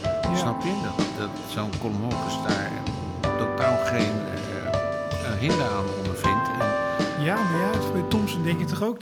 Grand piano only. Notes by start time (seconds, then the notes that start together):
Already playing: C5
0.04 E5
0.23 E3 A3 C4
2.12 E3 A3 C4
3.24 D3 G3 B3 D5
3.62 E5
4.65 E5
4.74 D5
5.49 B4
6.24 F3 A3 C4 C5
6.60 D5
7.35 C5
7.54 B4
7.73 D3 G3 B3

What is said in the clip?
Ja. Snap je? Dat, dat zo'n Colin Hawkins daar mm, totaal geen eh, eh, hinder aan ondervindt. En Ja, maar ja, bij Thompson denk je toch ook.